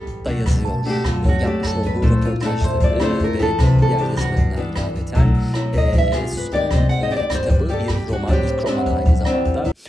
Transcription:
Already playing: nylon-string guitar G3 B3 G4 A4
0.06 upright bass A1, closed hi-hat
0.26 upright bass B1, nylon-string guitar A3 D4 F#4, kick, closed hi-hat
0.46 upright bass B1, nylon-string guitar B2, kick, cross-stick, closed hi-hat
0.65 tine electric piano A5, closed hi-hat
0.85 nylon-string guitar A3 D4 F#4, closed hi-hat
0.90 nylon-string guitar G4
1.04 upright bass F#2, nylon-string guitar F4, kick, cross-stick, closed hi-hat
1.24 upright bass F#2, nylon-string guitar F#3, kick, closed hi-hat
1.29 nylon-string guitar F#4
1.43 nylon-string guitar A3 D4 F#4 G4, closed hi-hat
1.63 upright bass F#2, nylon-string guitar A4, cross-stick, closed hi-hat
1.83 nylon-string guitar B4, kick, closed hi-hat
2.02 upright bass A#1, nylon-string guitar A#2 A3 D4 E4, kick, closed hi-hat
2.06 nylon-string guitar C5
2.22 nylon-string guitar F4, closed hi-hat
2.41 nylon-string guitar A3 D4 E4, cross-stick, closed hi-hat
2.46 nylon-string guitar A4
2.61 upright bass F2, nylon-string guitar C5, tine electric piano E5, kick, closed hi-hat
2.80 upright bass F2, nylon-string guitar F3 D5, kick, closed hi-hat
3.00 nylon-string guitar A3 D4 E4 C5, cross-stick, closed hi-hat
3.19 upright bass F2, closed hi-hat
3.24 nylon-string guitar A#4
3.39 nylon-string guitar E3 B3 D4 A4, kick, closed hi-hat
3.58 upright bass C2, nylon-string guitar C3, kick, cross-stick, closed hi-hat
3.64 nylon-string guitar B4
3.78 closed hi-hat
3.82 nylon-string guitar A4
3.98 nylon-string guitar E3 B3 D4, closed hi-hat
4.03 nylon-string guitar G4
4.17 upright bass G2, nylon-string guitar F#4, kick, cross-stick, closed hi-hat
4.36 upright bass G2, nylon-string guitar G2, kick, closed hi-hat
4.56 nylon-string guitar E3 B3 D4, closed hi-hat
4.76 upright bass G2, tine electric piano D5, cross-stick, closed hi-hat
4.95 kick, closed hi-hat
5.14 upright bass B1, nylon-string guitar B2 F#3 A3 E4, kick, closed hi-hat
5.34 closed hi-hat
5.54 nylon-string guitar F#3 A3 E4, cross-stick, closed hi-hat
5.73 upright bass D2, kick, closed hi-hat
5.78 nylon-string guitar D#5
5.92 upright bass D2, nylon-string guitar B2, kick, closed hi-hat
5.98 nylon-string guitar E5
6.12 nylon-string guitar B3 F4 G#4, cross-stick, closed hi-hat
6.17 nylon-string guitar G4
6.32 upright bass G1, closed hi-hat
6.37 nylon-string guitar B4
6.51 nylon-string guitar D#4 G4 D5, kick, closed hi-hat
6.55 nylon-string guitar D5
6.71 upright bass C2, nylon-string guitar C4, kick, cross-stick, closed hi-hat
6.76 nylon-string guitar D#5
6.89 nylon-string guitar F#5, closed hi-hat
7.03 nylon-string guitar D#5
7.10 nylon-string guitar D#4 G4 D5, closed hi-hat
7.16 nylon-string guitar D5
7.29 upright bass G2, kick, cross-stick, closed hi-hat
7.35 nylon-string guitar C5
7.49 upright bass G2, nylon-string guitar G3, kick, closed hi-hat
7.54 nylon-string guitar B4
7.68 nylon-string guitar D#4 G4 D5, closed hi-hat
7.73 nylon-string guitar A4
7.88 upright bass G2, cross-stick, closed hi-hat
7.94 nylon-string guitar G4
8.08 kick, closed hi-hat
8.13 nylon-string guitar F#4
8.27 upright bass A1, nylon-string guitar A2 G3 C4 D4, kick, closed hi-hat
8.33 nylon-string guitar G4
8.47 tine electric piano C5, closed hi-hat
8.63 tine electric piano E5, cross-stick, closed hi-hat
8.67 nylon-string guitar G3 C4 D4
8.77 tine electric piano F#5
8.86 upright bass E2, kick, closed hi-hat
9.05 upright bass E2, nylon-string guitar E3, kick, closed hi-hat
9.25 nylon-string guitar G3 C4 D4, tine electric piano D5, cross-stick, closed hi-hat
9.45 upright bass E2, closed hi-hat
9.64 nylon-string guitar F#3 B3 E4, kick, closed hi-hat

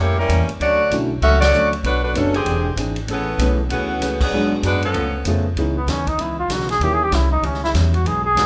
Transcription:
Already playing: upright bass F2, hollow-body jazz guitar A2
0.00 hollow-body jazz guitar G3 A#3 C#4, saxophone section A#3 E4 G4 C#5
0.19 saxophone section G3 C#4 E4 A#4
0.29 upright bass E2, hollow-body jazz guitar A2 G3 A#3 C#4, hi-hat pedal, ride
0.49 muted upright bass stroke, ride
0.60 upright bass D2, hollow-body jazz guitar D3 F#3 A3 C#4, saxophone section A3 F#4 C#5 D5, ride
0.91 upright bass B1, hollow-body jazz guitar D3 F#3 A3 C#4, upright piano D3 F#3 A3 C#4 E4, hi-hat pedal, ride
1.22 upright bass C#2, hollow-body jazz guitar D3 F#3 A3 C#4, saxophone section C#4 F#4 A4 E5, ride
1.41 saxophone section A3 F#4 C#5 D5, snare, ride
1.52 upright bass D2, hollow-body jazz guitar D3 F#3 A3 C#4, hi-hat pedal
1.73 ride
1.83 upright bass B1, saxophone section A3 D4 F#4 B4, hollow-body jazz guitar B3 D4 A4 C#5, ride
2.04 saxophone section A3 D4 F#4 B4
2.14 upright bass F#1, upright piano D3 A3 B3 C#4 F#4, saxophone section F#3 C#4 D4 A4, hollow-body jazz guitar B3 D4 A4 C#5, hi-hat pedal, ride
2.34 saxophone section D3 C4 G4 G#4, ride
2.45 upright bass E1, hollow-body jazz guitar E3 C4 D4, ride
2.50 hollow-body jazz guitar G#4
2.76 upright bass G#1, hollow-body jazz guitar E3 C4 D4 G#4, hi-hat pedal, ride
2.96 ride
3.08 upright bass A1, saxophone section E3 B3 C#4 A4, hollow-body jazz guitar A3 C#4 G#4, ride
3.12 hollow-body jazz guitar B4
3.38 upright bass B1, upright piano E3 A3 B3 C#4 G#4, hollow-body jazz guitar A3 C#4 G#4 B4, hi-hat pedal, ride
3.69 upright bass D2, saxophone section E3 B3 C#4 F#4, hollow-body jazz guitar A3 C#4 G#4, ride
3.74 hollow-body jazz guitar B4
4.00 upright bass C#2, hollow-body jazz guitar A3 C#4 G#4 B4, hi-hat pedal, ride
4.21 saxophone section F#3 B3 D4 G#4, kick, crash
4.31 upright bass G#2, hollow-body jazz guitar G#2 F#3 B3, upright piano F#3 G#3 B3 D4 G#4
4.35 hollow-body jazz guitar D4
4.63 upright bass F#2, hollow-body jazz guitar G#2 F#3 B3 D4, saxophone section G#3 D4 F#4 B4, hi-hat pedal, ride
4.83 saxophone section F3 B3 C#4 A4, ride
4.94 upright bass C#2, hollow-body jazz guitar C#3 A3 B3 F4, ride
5.25 upright bass F2, hollow-body jazz guitar C#3 A3 B3 F4, upright piano F3 A3 B3 C#4 G#4, hi-hat pedal, ride
5.56 upright bass C#2, hollow-body jazz guitar C#3 E3 B3 D#4, upright piano E3 B3 C#4 D#4 G#4, ride
5.77 trumpet B3
5.87 upright bass D#2, hollow-body jazz guitar C#3 E3 B3 D#4, trumpet C#4, snare, hi-hat pedal, ride
6.07 trumpet D#4, kick, ride
6.18 upright bass C#2, hollow-body jazz guitar C#3 E3 B3, trumpet E4, ride
6.22 hollow-body jazz guitar D#4
6.39 trumpet F4
6.48 upright bass B1, hollow-body jazz guitar C#3 E3 B3 D#4, trumpet F#4, snare, hi-hat pedal, ride
6.60 snare
6.69 trumpet G#4, snare, ride
6.80 upright bass D#2, hollow-body jazz guitar D#3 G3 C#4, upright piano E3 A#3 C#4 D#4 G4, trumpet G4, ride
6.84 hollow-body jazz guitar E4
6.93 trumpet G#4
7.03 trumpet G4
7.11 upright bass C2, hollow-body jazz guitar D#3 G3 C#4 E4, trumpet E4, snare, hi-hat pedal, ride
7.32 trumpet D#4
7.42 upright bass C#2, hollow-body jazz guitar D#3 G3 C#4 E4, trumpet C#4, ride
7.54 snare
7.63 trumpet E4, snare
7.74 upright bass E2, hollow-body jazz guitar D#3 G3 C#4 E4, snare, hi-hat pedal, ride
7.94 trumpet F#4, ride
8.04 upright bass B1, hollow-body jazz guitar G#2 F#3 B3 D#4, trumpet G#4, ride
8.25 trumpet G#4
8.35 upright bass D#2, hollow-body jazz guitar G#2 F#3 B3 D#4, snare, hi-hat pedal, ride

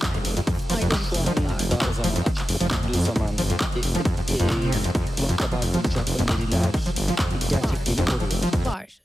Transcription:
0.02 acid bass F2, kick, clap, closed hi-hat, ride
0.14 acid bass F2, ride
0.25 detuned saw bass F1, open hi-hat, ride
0.37 acid bass F2, closed hi-hat, ride
0.47 acid bass F2, kick, closed hi-hat, ride
0.59 ride
0.69 detuned saw bass F1, acid bass F3, open hi-hat, ride
0.81 detuned saw bass F1, acid bass F2, closed hi-hat, ride
0.92 acid bass D#3, kick, clap, closed hi-hat, ride
1.04 ride
1.14 detuned saw bass F1, open hi-hat, ride
1.26 acid bass F3, closed hi-hat, ride
1.37 acid bass F2, kick, closed hi-hat, ride
1.49 acid bass F2, ride
1.59 detuned saw bass F1, open hi-hat, ride
1.71 acid bass F2, closed hi-hat, ride
1.81 acid bass F2, kick, clap, closed hi-hat, ride
1.93 ride
2.04 detuned saw bass F1, acid bass F3, open hi-hat, ride
2.16 acid bass F2, closed hi-hat, ride
2.26 acid bass D#3, kick, closed hi-hat, ride
2.38 clap, ride
2.49 detuned saw bass F1, open hi-hat, ride
2.60 detuned saw bass F1, acid bass F3, closed hi-hat, ride
2.71 acid bass F2, kick, clap, closed hi-hat, ride
2.83 acid bass F2, ride
2.93 detuned saw bass F2, open hi-hat, ride
3.05 acid bass F2, closed hi-hat, ride
3.16 acid bass F2, kick, closed hi-hat, ride
3.28 ride
3.38 detuned saw bass G1, acid bass F3, open hi-hat, ride
3.50 acid bass F2, closed hi-hat, ride
3.60 acid bass D#3, kick, clap, closed hi-hat, ride
3.72 ride
3.83 detuned saw bass F1, open hi-hat, ride
3.95 acid bass F3, closed hi-hat, ride
4.05 acid bass F2, kick, closed hi-hat, ride
4.17 acid bass F2, ride
4.28 detuned saw bass F1, open hi-hat, ride
4.40 detuned saw bass F1, acid bass F2, closed hi-hat, ride
4.50 acid bass C3, kick, clap, closed hi-hat, ride
4.62 ride
4.72 detuned saw bass F1, acid bass F2, open hi-hat, ride
4.84 acid bass F2, closed hi-hat, ride
4.95 acid bass F2, kick, closed hi-hat, ride
5.07 ride
5.17 detuned saw bass F1, open hi-hat, ride
5.29 acid bass F2, closed hi-hat, ride
5.40 acid bass D#3, kick, clap, closed hi-hat, ride
5.51 acid bass F3, ride
5.62 detuned saw bass F1, open hi-hat, ride
5.74 acid bass F3, closed hi-hat, ride
5.84 acid bass F2, kick, closed hi-hat, ride
5.96 acid bass F2, clap, ride
6.07 detuned saw bass F1, open hi-hat, ride
6.19 detuned saw bass F1, acid bass F2, closed hi-hat, ride
6.29 acid bass F2, kick, clap, closed hi-hat, ride
6.41 ride
6.52 detuned saw bass F2, open hi-hat, ride
6.63 acid bass F2, closed hi-hat, ride
6.74 acid bass D#3, kick, closed hi-hat, ride
6.86 acid bass F3, ride
6.96 detuned saw bass G1, open hi-hat, ride
7.08 acid bass F3, closed hi-hat, ride
7.19 acid bass F2, kick, clap, closed hi-hat, ride
7.30 acid bass F2, ride
7.41 detuned saw bass F1, open hi-hat, ride
7.53 acid bass F2, closed hi-hat, ride
7.63 acid bass F2, kick, closed hi-hat, ride
7.75 ride
7.86 detuned saw bass F1, open hi-hat, ride
7.98 detuned saw bass F1, acid bass F2, closed hi-hat, ride
8.08 acid bass D#3, kick, clap, closed hi-hat, ride
8.20 acid bass F3, ride
8.31 detuned saw bass F1, open hi-hat, ride
8.42 acid bass F3, closed hi-hat, ride
8.53 acid bass F2, kick, closed hi-hat, ride
8.65 acid bass F2, ride

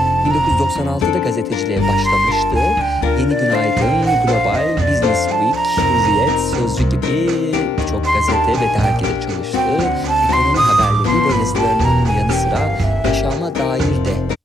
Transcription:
Already playing: upright bass F1, nylon-string guitar F3 C4 D4 A4, flute A5
0.25 nylon-string guitar C4 D4
0.31 flute A#5
0.51 upright bass F2
0.75 upright bass F2, nylon-string guitar F3
1.01 upright bass F2, nylon-string guitar C4 D4 A4
1.52 nylon-string guitar D4 F4 A#4
1.76 upright bass G1, nylon-string guitar G3
1.81 flute A#5
2.05 flute C6
2.27 nylon-string guitar D4 F4 A#4
2.32 flute A5
2.52 upright bass D2, flute G#5
2.77 upright bass D2, nylon-string guitar D3
2.81 flute G5
3.01 upright bass D2, nylon-string guitar D4 F4 A#4, flute A#4
3.31 flute D5
3.51 nylon-string guitar D4 A4 C5, flute F5
3.77 upright bass A#1, nylon-string guitar A#3, kick, snare
3.82 flute G5
4.02 flute F#5, snare
4.27 nylon-string guitar D4 A4 C5, cross-stick, snare
4.32 flute F5
4.52 upright bass F2, flute D#5, kick, snare
4.77 upright bass F2, nylon-string guitar F3, kick, snare
4.82 flute D5
5.02 upright bass F2, nylon-string guitar D4 A4 C5, cross-stick, snare
5.06 flute F5
5.27 snare
5.32 flute A5
5.52 flute A#5, kick, snare
5.77 upright bass F1, nylon-string guitar F3 C4 D#4 A#4, kick, cross-stick, snare
6.03 snare
6.27 nylon-string guitar C4 D#4 A#4, snare
6.52 upright bass C2, kick, cross-stick, snare
6.77 upright bass C2, nylon-string guitar C3, kick, snare
7.02 upright bass C2, nylon-string guitar C4 D#4 A#4, snare
7.28 cross-stick, snare
7.53 nylon-string guitar A#3 D4 G4, kick, snare
7.78 upright bass D#2, nylon-string guitar D#3, kick, snare
8.03 flute C6, snare
8.28 nylon-string guitar A#3 D4 G4, cross-stick, snare
8.32 flute A5
8.53 upright bass A#1, flute G#5, kick, snare
8.78 upright bass A#1, nylon-string guitar A#2, kick, snare
8.83 flute G5
9.03 upright bass A#1, nylon-string guitar A#3 D4 G4, cross-stick, snare
9.29 snare
9.53 nylon-string guitar C4 F#4, flute G5, kick, snare
9.79 upright bass D2, nylon-string guitar D3, kick, cross-stick, snare
9.83 flute F#5
10.04 flute A5, snare
10.28 nylon-string guitar C4 D#4 F#4, snare
10.33 flute C6
10.54 upright bass A1, flute D#6, kick, cross-stick, snare
10.79 upright bass A1, nylon-string guitar A2, kick, snare
10.83 flute D6
11.04 upright bass A1, nylon-string guitar F3 B3 E4, flute C6, snare
11.29 upright bass G1, flute B5, cross-stick, snare
11.54 nylon-string guitar A#3 C#4 G4, flute A5, kick, snare
11.79 upright bass E1, nylon-string guitar E3, kick, snare
11.84 flute A#5
12.05 flute G#5, snare
12.29 nylon-string guitar A#3 C#4 G4, cross-stick, snare
12.33 flute G5
12.55 upright bass G1, flute F5, kick, snare
12.79 upright bass G1, nylon-string guitar E3, kick, snare
12.83 flute E5
13.04 upright bass G1, nylon-string guitar A#3 C#4 G4, cross-stick, snare
13.30 snare
13.55 nylon-string guitar C4 D#4 A#4, kick, snare
13.79 upright bass F1, nylon-string guitar F3, kick, cross-stick, snare
14.05 snare
14.29 nylon-string guitar C4 D#4 A#4, snare

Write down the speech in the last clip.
1996'da gazeteciliğe başlamıştı. Yeni Günaydın, Global, Business Week, Hürriyet, Sözcü gibi birçok gazete ve dergide çalıştı. Ekonomi haberleri ve yazılarının yanı sıra yaşama dair de